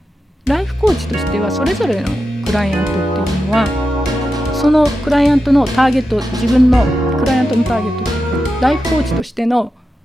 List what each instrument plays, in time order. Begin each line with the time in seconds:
0.47 tonewheel organ B1, kick, ride
0.87 tonewheel organ D#2, kick, snare, hi-hat pedal, ride
1.13 tonewheel organ C#4 D#4 F#4 A#4, ride
1.26 tonewheel organ F#2, kick, ride
1.66 tonewheel organ G#2, kick, snare, hi-hat pedal, ride
1.93 ride
2.06 tonewheel organ A#2, kick, ride
2.46 tonewheel organ D#2, kick, snare, hi-hat pedal, ride
2.72 tonewheel organ D4 F4 G#4 B4, ride
2.86 tonewheel organ F2, kick, ride
3.26 tonewheel organ D2, kick, snare, hi-hat pedal, ride
3.53 tonewheel organ C#4 D#4 F#4 A#4, ride
3.66 tonewheel organ B1, kick, ride
4.05 tonewheel organ A#1 C#4 D#4 F#4 A#4, kick, snare, hi-hat pedal, ride
4.20 snare
4.32 snare, ride
4.45 tonewheel organ G#1, kick, ride
4.85 tonewheel organ F#1, kick, snare, hi-hat pedal, ride
5.11 ride
5.25 tonewheel organ A#1, kick, ride
5.66 tonewheel organ A1, kick, snare, hi-hat pedal, ride
5.92 ride
6.06 tonewheel organ A#1
6.20 snare
6.33 snare
6.46 tonewheel organ B1, snare, hi-hat pedal
6.73 tonewheel organ D#3 C#4 F4 F#4 A#4, kick, crash
6.86 tonewheel organ D#2, hollow-body jazz guitar D#3 F#3 C#4 F4, kick
7.14 tonewheel organ D#4
7.26 tonewheel organ G#2, kick, snare, hi-hat pedal, ride
7.53 ride
7.66 tonewheel organ F#2 F#4, kick, ride
8.05 tonewheel organ D#2 A#4, kick, snare, hi-hat pedal, ride
8.33 hollow-body jazz guitar F#3 B3 E4
8.45 tonewheel organ C#2 G#4, kick, ride
8.71 tonewheel organ F#4
8.84 tonewheel organ B1 E4, kick, snare, hi-hat pedal, ride
9.11 hollow-body jazz guitar E3 A#3 C#4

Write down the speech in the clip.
ライフコーチとしてはそれぞれのクライアントっていうのはそのクライアントのターゲット自分のクライアントのターゲットっていうかライフコーチとしての